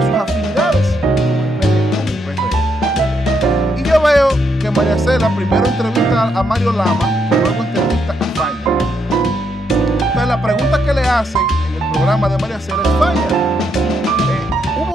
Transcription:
0.00 0.11 C2 medium
0.00 0.11 F3 medium
0.00 0.11 A#3 medium
0.00 0.11 D#4 medium
0.00 0.11 G4 medium
0.00 0.13 F5 medium
0.13 0.28 E5 medium
0.13 muted upright bass stroke soft
0.28 0.72 D#2 medium
0.28 0.58 D#5 medium
0.28 hi-hat pedal soft
0.28 ride medium
0.43 snare soft
0.57 0.72 D5 medium
0.57 snare soft
0.57 ride soft
0.72 0.89 G2 medium
0.72 1.03 C5 medium
0.72 ride medium
0.88 1.02 D#2 medium
1.03 1.17 C2 medium
1.03 1.60 D#3 medium
1.03 1.60 G#3 medium
1.03 1.60 C#4 medium
1.03 1.60 F#4 medium
1.03 2.03 D#5 medium
1.17 1.61 B2 medium
1.17 ride medium
1.62 2.06 G#2 medium
1.62 1.90 D#3 medium
1.62 1.90 G#3 medium
1.62 1.90 C#4 medium
1.62 1.91 F#4 medium
1.62 hi-hat pedal medium
1.62 ride medium
1.92 snare soft
1.92 ride soft
2.07 2.51 F#2 medium
2.07 hi-hat pedal medium
2.07 ride medium
2.37 2.52 B5 medium
2.37 ride soft
2.51 2.95 D2 medium
2.51 2.82 A5 medium
2.51 ride medium
2.82 2.97 G5 medium
2.82 snare soft
2.96 3.40 C2 medium
2.96 3.27 E5 medium
2.96 hi-hat pedal soft
2.96 ride medium
3.26 3.41 D#5 medium
3.26 snare soft
3.26 ride soft
3.41 3.85 A#1 medium
3.41 3.69 D3 medium
3.41 3.69 G3 medium
3.41 3.69 C4 medium
3.41 3.70 F4 medium
3.41 4.73 D5 medium
3.41 ride medium
3.85 4.30 D2 medium
3.85 snare soft
3.85 ride medium
4.16 kick medium
4.30 4.75 C2 medium
4.30 hi-hat pedal medium
4.30 ride medium
4.60 ride soft
4.75 5.19 D#2 medium
4.75 5.21 F#3 medium
4.75 5.21 A3 medium
4.75 5.21 C4 medium
4.75 5.21 D#4 medium
4.75 ride medium
5.20 5.64 G2 medium
5.20 5.51 A#5 medium
5.20 ride medium
5.51 5.64 D3 medium
5.51 5.65 G3 medium
5.51 5.65 C4 medium
5.51 5.65 F4 medium
5.51 5.93 G5 medium
5.51 kick medium
5.65 6.09 A2 medium
5.65 hi-hat pedal medium
5.65 ride medium
5.95 6.09 C3 medium
5.95 6.09 F3 medium
5.95 6.10 A#3 medium
5.95 6.10 D#4 medium
5.95 6.52 F5 medium
5.95 ride medium
6.10 6.54 A#2 medium
6.41 kick medium
6.55 6.99 G2 medium
6.55 ride medium
6.85 7.01 A#5 medium
6.85 snare medium
7.01 7.44 A2 medium
7.01 7.44 G5 medium
7.01 ride medium
7.31 7.44 C3 medium
7.31 7.44 F3 medium
7.31 7.44 A#3 medium
7.31 7.45 D#4 medium
7.31 snare soft
7.45 7.89 A#2 medium
7.45 8.18 F5 medium
7.45 hi-hat pedal medium
7.45 ride medium
7.75 7.89 D#2 medium
7.75 7.89 D3 medium
7.75 7.89 G3 medium
7.75 7.89 C4 medium
7.75 7.90 F4 medium
7.75 snare soft
7.75 ride soft
7.90 8.34 D#2 medium
7.90 ride medium
8.21 snare medium
8.35 8.79 D2 medium
8.35 8.65 D#6 medium
8.35 hi-hat pedal medium
8.35 ride medium
8.66 8.79 D3 medium
8.66 8.79 G3 medium
8.66 8.79 C4 medium
8.66 8.79 F4 medium
8.66 9.07 C6 medium
8.80 9.24 A#1 medium
8.80 ride medium
9.10 9.24 D#3 medium
9.10 9.24 F3 medium
9.10 9.24 B3 medium
9.10 9.24 F4 medium
9.10 9.67 B5 medium
9.10 snare soft
9.24 9.69 G1 medium
9.24 ride medium
9.69 10.13 A1 medium
9.69 9.97 D#3 medium
9.69 9.97 F3 medium
9.69 9.97 B3 medium
9.69 9.97 D4 medium
9.69 hi-hat pedal medium
9.69 ride medium
10.00 10.43 G5 medium
10.00 ride medium
10.14 10.58 B1 medium
10.47 10.60 D#5 medium
10.59 11.03 C2 medium
10.59 11.02 D5 medium
10.59 ride medium
11.04 11.48 D2 medium
11.04 hi-hat pedal medium
11.04 ride medium
11.35 11.77 C6 loud
11.35 kick soft
11.49 11.93 D#2 medium
11.49 ride medium
11.81 11.95 A5 medium
11.94 12.38 C2 medium
11.94 12.37 G5 medium
11.94 ride medium
12.24 kick medium
12.39 12.83 E2 medium
12.39 ride medium
12.69 13.12 D6 medium
12.69 ride soft
12.84 13.28 D2 medium
12.84 13.28 D3 medium
12.84 13.28 G3 medium
12.84 13.29 C4 medium
12.84 13.29 E4 medium
12.84 hi-hat pedal medium
12.84 ride medium
13.15 13.30 A#5 medium
13.15 snare soft
13.29 13.73 F2 medium
13.29 13.57 D3 medium
13.29 13.57 G3 medium
13.29 13.57 C4 medium
13.29 13.57 F4 medium
13.29 13.73 A5 medium
13.29 ride medium
13.59 snare soft
13.74 14.18 D2 medium
13.74 14.02 D3 medium
13.74 14.02 G3 soft
13.74 14.02 C4 soft
13.74 14.02 F4 medium
13.74 hi-hat pedal medium
13.74 ride medium
13.89 snare soft
14.04 14.47 D6 loud
14.04 snare soft
14.04 ride soft
14.19 14.34 C2 medium
14.19 snare soft
14.19 ride medium
14.34 14.49 A1 medium
14.49 14.63 F1 medium
14.49 14.65 A#5 loud
14.49 kick soft
14.63 14.93 D2 medium
14.63 14.93 A5 medium
14.63 ride medium

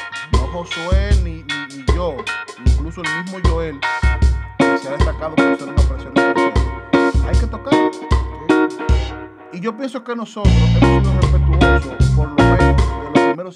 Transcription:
0.12 0.24 C#4 medium
0.12 0.24 F4 medium
0.12 0.23 A#4 medium
0.12 closed hi-hat soft
0.33 kick medium
0.33 cross-stick loud
0.33 closed hi-hat medium
0.71 0.85 C#4 medium
0.71 0.85 F4 medium
0.71 0.86 A#4 medium
0.71 open hi-hat medium
0.92 kick medium
0.92 closed hi-hat medium
1.11 kick loud
1.11 closed hi-hat medium
1.49 1.63 D#4 medium
1.49 1.63 F#4 medium
1.49 1.64 A#4 medium
1.49 closed hi-hat medium
1.70 closed hi-hat soft
1.87 kick medium
1.87 cross-stick loud
1.87 closed hi-hat medium
2.27 2.41 D#4 medium
2.27 2.42 F#4 medium
2.27 2.42 A#4 medium
2.27 closed hi-hat medium
2.48 closed hi-hat soft
2.66 kick loud
2.66 closed hi-hat medium
3.04 3.18 D#4 medium
3.04 3.19 F#4 medium
3.04 3.19 A#4 medium
3.04 closed hi-hat medium
3.27 closed hi-hat medium
3.44 kick medium
3.44 cross-stick loud
3.44 closed hi-hat medium
3.82 3.97 D#4 medium
3.82 3.97 F#4 medium
3.82 3.97 A#4 loud
3.82 open hi-hat medium
4.02 4.13 D#4 soft
4.02 4.13 F#4 soft
4.02 4.13 A#4 medium
4.02 kick medium
4.02 closed hi-hat medium
4.22 kick loud
4.22 closed hi-hat medium
4.60 4.74 C#4 medium
4.60 4.75 F4 medium
4.60 4.75 A#4 medium
4.60 closed hi-hat medium
4.82 closed hi-hat soft
4.99 kick medium
4.99 cross-stick loud
4.99 closed hi-hat medium
5.38 5.52 C#4 medium
5.38 5.53 F4 medium
5.38 5.53 A#4 medium
5.38 closed hi-hat medium
5.59 closed hi-hat soft
5.77 kick loud
5.77 cross-stick medium
5.77 closed hi-hat medium
6.16 6.30 C#4 medium
6.16 6.31 F4 medium
6.16 6.31 A#4 medium
6.16 closed hi-hat medium
6.36 6.47 C#4 medium
6.36 6.47 F4 medium
6.36 6.46 A#4 medium
6.36 closed hi-hat medium
6.55 kick medium
6.55 cross-stick loud
6.55 closed hi-hat medium
6.93 7.08 C#4 medium
6.93 7.08 F4 loud
6.93 7.08 A#4 loud
6.93 open hi-hat medium
7.14 kick medium
7.14 closed hi-hat soft
7.33 kick loud
7.33 closed hi-hat medium
7.72 7.86 D#4 medium
7.72 7.86 F#4 medium
7.72 7.87 A#4 medium
7.72 closed hi-hat medium
7.93 closed hi-hat soft
8.10 kick loud
8.10 cross-stick loud
8.10 closed hi-hat medium
8.50 8.64 D#4 medium
8.50 8.64 F#4 medium
8.50 8.64 A#4 medium
8.50 closed hi-hat medium
8.70 closed hi-hat soft
8.89 kick loud
8.89 crash medium
10.45 10.84 A#1 loud
10.45 kick loud
10.45 crash loud
10.82 11.19 C2 medium
10.82 10.97 C#4 medium
10.82 10.97 F4 medium
10.82 10.97 A#4 medium
10.82 closed hi-hat medium
11.04 closed hi-hat soft
11.22 11.78 C#2 medium
11.22 kick loud
11.22 cross-stick loud
11.22 closed hi-hat medium
11.61 11.75 C#4 medium
11.61 11.75 F4 medium
11.61 11.76 A#4 loud
11.61 kick loud
11.61 closed hi-hat medium
11.82 closed hi-hat soft
12.00 12.19 C2 medium
12.00 kick loud
12.00 closed hi-hat medium
12.38 12.58 A#1 medium
12.38 12.52 C#4 medium
12.38 12.53 F4 medium
12.38 12.53 A#4 medium
12.38 closed hi-hat medium
12.59 12.77 C#2 loud
12.59 12.70 C#4 medium
12.59 12.69 F4 medium
12.59 12.69 A#4 medium
12.59 closed hi-hat medium
12.78 kick loud
12.78 cross-stick loud
12.78 closed hi-hat medium
13.15 13.30 C#4 medium
13.15 13.30 F4 medium
13.15 13.31 A#4 loud
13.15 closed hi-hat medium

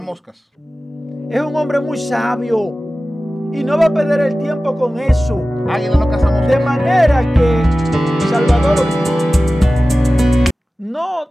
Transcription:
0.56 2.83 D3 medium
0.56 shaker soft
0.68 3.73 B3 medium
0.68 shaker soft
0.84 shaker medium
0.98 shaker soft
1.04 2.82 C#5 medium
1.13 2.82 F#4 medium
1.13 shaker soft
1.27 shaker soft
1.41 shaker medium
1.69 shaker soft
1.98 shaker medium
2.26 shaker soft
2.40 shaker soft
2.54 shaker medium
2.82 5.08 E3 medium
2.82 shaker soft
2.91 5.07 A3 medium
2.96 shaker soft
3.10 shaker medium
3.18 5.08 G4 medium
3.25 shaker soft
3.39 shaker soft
3.53 shaker soft
3.67 5.08 D5 medium
3.67 shaker medium
3.81 shaker soft
3.95 shaker soft
4.10 shaker soft
4.24 shaker medium
4.38 shaker soft
4.52 shaker soft
4.66 shaker soft
4.80 shaker medium
4.94 shaker soft
5.08 6.21 B2 medium
5.08 7.35 D3 medium
5.08 kick loud
5.08 shaker soft
5.23 10.51 B3 medium
5.23 shaker soft
5.37 7.41 F#4 medium
5.37 shaker medium
5.45 7.36 F#4 medium
5.52 shaker soft
5.62 6.79 B3 medium
5.62 7.36 C#5 medium
5.66 shaker soft
5.80 shaker soft
5.94 7.07 D4 medium
5.94 kick loud
5.94 shaker medium
6.08 shaker soft
6.22 7.41 B2 medium
6.22 kick loud
6.22 shaker soft
6.37 shaker soft
6.51 7.41 C#5 medium
6.51 shaker medium
6.65 shaker soft
6.79 7.64 B3 medium
6.79 shaker soft
6.94 shaker soft
7.07 8.21 D4 medium
7.07 kick medium
7.07 shaker medium
7.22 shaker soft
7.36 8.48 E3 medium
7.36 9.62 E3 medium
7.36 kick loud
7.36 shaker soft
7.43 shaker soft
7.64 10.19 B3 medium
7.64 9.62 G4 medium
7.64 kick medium
7.64 shaker soft
7.71 shaker soft
7.78 shaker soft
7.85 shaker medium
7.92 9.05 D3 medium
7.92 shaker soft
8.05 9.62 D5 medium
8.05 shaker soft
8.20 9.33 G3 medium
8.20 shaker medium
8.34 shaker soft
8.48 9.68 E3 medium
8.48 kick loud
8.48 shaker soft
8.63 shaker soft
8.77 10.51 B4 medium
8.77 shaker medium
8.91 shaker soft
9.05 10.18 D3 medium
9.05 shaker soft
9.19 shaker soft
9.34 9.68 G3 medium
9.34 kick loud
9.34 shaker medium
9.48 shaker soft
9.62 10.51 B1 medium
9.62 10.51 B2 medium
9.62 10.51 D3 medium
9.62 kick loud
9.62 shaker soft
9.76 shaker soft
9.83 10.51 C#5 medium
9.90 10.51 D4 medium
9.90 10.51 F#4 medium
9.90 shaker medium
10.05 shaker soft
10.19 10.51 B3 medium
10.19 shaker soft
10.33 shaker soft
10.46 10.51 F#4 medium
10.46 finger snap medium
10.46 kick loud
10.46 shaker medium

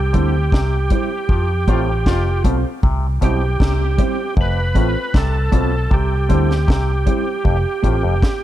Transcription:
0.00 0.11 C2 medium
0.00 2.43 G4 medium
0.13 0.50 D2 medium
0.13 0.37 D3 medium
0.13 0.31 G3 loud
0.13 0.30 C4 medium
0.13 0.31 C4 medium
0.13 0.30 E4 medium
0.13 0.32 E4 loud
0.13 0.30 G4 medium
0.13 0.30 C5 medium
0.13 kick medium
0.13 closed hi-hat medium
0.52 0.88 C2 medium
0.52 0.76 C3 medium
0.52 kick loud
0.52 snare loud
0.90 1.08 G3 medium
0.90 1.07 C4 medium
0.90 1.08 C4 medium
0.90 1.07 E4 medium
0.90 1.09 E4 medium
0.90 1.07 G4 medium
0.90 1.07 C5 medium
0.90 kick loud
0.90 closed hi-hat medium
1.29 1.65 F2 medium
1.29 1.53 F3 medium
1.29 1.47 F4 medium
1.29 kick loud
1.67 2.03 A1 medium
1.67 1.91 A2 medium
1.67 1.85 A3 medium
1.67 1.84 C4 medium
1.67 1.85 C4 medium
1.67 1.84 F4 medium
1.67 1.81 F4 loud
1.67 1.86 F4 medium
1.67 1.84 A4 medium
1.67 1.84 C5 loud
1.67 kick loud
1.67 closed hi-hat medium
2.06 2.42 F1 medium
2.06 2.30 F2 medium
2.06 2.62 F4 loud
2.06 kick loud
2.06 snare loud
2.44 2.63 B1 medium
2.44 2.57 B2 medium
2.44 2.62 A3 medium
2.44 2.60 C4 medium
2.44 2.62 C4 medium
2.44 2.61 F4 medium
2.44 2.62 F4 medium
2.44 2.61 A4 medium
2.44 2.61 C5 medium
2.44 kick medium
2.44 closed hi-hat medium
2.83 3.19 C2 loud
2.83 3.06 C3 medium
2.83 kick loud
3.21 3.57 B1 medium
3.21 3.45 B2 medium
3.21 3.39 G3 medium
3.21 3.38 C4 loud
3.21 3.39 C4 loud
3.21 3.38 E4 medium
3.21 3.40 E4 loud
3.21 3.38 G4 medium
3.21 4.35 G4 medium
3.21 3.38 C5 medium
3.21 kick medium
3.21 closed hi-hat medium
3.60 3.96 C2 medium
3.60 3.83 C3 medium
3.60 kick loud
3.60 snare loud
3.98 4.15 G3 medium
3.98 4.14 C4 medium
3.98 4.16 C4 medium
3.98 4.15 E4 medium
3.98 4.16 E4 medium
3.98 4.15 G4 medium
3.98 4.15 C5 loud
3.98 kick loud
3.98 closed hi-hat medium
4.37 4.73 F1 loud
4.37 4.60 F2 medium
4.37 kick loud
4.41 5.19 B4 loud
4.75 4.94 A1 medium
4.75 4.88 A2 medium
4.75 4.92 A3 medium
4.75 4.91 C4 medium
4.75 4.93 C4 medium
4.75 4.92 F4 medium
4.75 4.93 F4 loud
4.75 4.92 A4 medium
4.75 4.92 C5 loud
4.75 kick loud
4.75 closed hi-hat medium
5.14 5.50 C2 loud
5.14 5.37 C3 medium
5.14 5.95 A4 loud
5.14 kick loud
5.14 snare loud
5.52 5.88 B1 medium
5.52 5.75 B2 medium
5.52 5.69 A3 loud
5.52 5.68 C4 medium
5.52 5.70 C4 loud
5.52 5.69 F4 medium
5.52 5.70 F4 medium
5.52 5.69 A4 medium
5.52 5.69 C5 loud
5.52 kick loud
5.52 closed hi-hat medium
5.91 6.27 C2 loud
5.91 6.14 C3 loud
5.91 8.43 G4 medium
5.91 kick loud
6.29 6.65 D2 medium
6.29 6.53 D3 medium
6.29 6.46 G3 medium
6.29 6.46 C4 medium
6.29 6.47 C4 medium
6.29 6.46 E4 medium
6.29 6.47 E4 medium
6.29 6.46 G4 medium
6.29 6.46 C5 loud
6.29 kick medium
6.29 closed hi-hat medium
6.51 snare medium
6.68 7.04 C2 medium
6.68 6.91 C3 medium
6.68 kick loud
6.68 snare loud
7.06 7.23 G3 medium
7.06 7.22 C4 medium
7.06 7.24 C4 medium
7.06 7.23 E4 medium
7.06 7.24 E4 medium
7.06 7.23 G4 medium
7.06 7.23 C5 loud
7.06 kick medium
7.06 closed hi-hat medium
7.45 7.64 F1 loud
7.45 7.57 F2 medium
7.45 kick loud
7.83 8.02 A1 medium
7.83 7.96 A2 medium
7.83 8.00 A3 medium
7.83 7.99 C4 loud
7.83 8.01 C4 loud
7.83 7.99 F4 medium
7.83 8.01 F4 loud
7.83 8.00 A4 medium
7.83 8.00 C5 medium
7.83 kick loud
7.83 closed hi-hat medium
8.03 8.21 F1 medium
8.03 8.15 F2 medium
8.22 kick loud
8.22 snare loud

